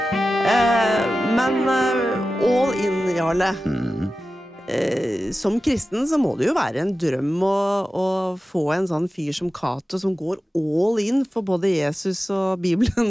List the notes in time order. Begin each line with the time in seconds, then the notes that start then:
Already playing: D#5 G5
0.12 G3 G4
0.45 D5
0.62 G4
0.74 G4
0.80 F4 A#4
0.97 D4
1.14 D#5
1.47 C4 G4
1.65 G4
1.81 G4
1.99 D5
2.15 G3 D4
2.50 D5
2.67 G4
2.83 A#4
3.00 D4
3.16 D5
3.51 G4
3.67 G4
3.84 G4
4.03 D#5
4.12 G4
4.18 F3 F4
4.53 F4 G5
4.71 F5
4.87 D#4 G5
5.04 C5
5.22 G5
5.54 F4 F5
5.72 F5
5.87 F5
5.91 G4
6.05 G5
6.21 G3
6.56 D5
6.72 G4
6.89 A#4
7.05 D4
7.23 D#5
7.57 G4
7.74 G4
7.90 G4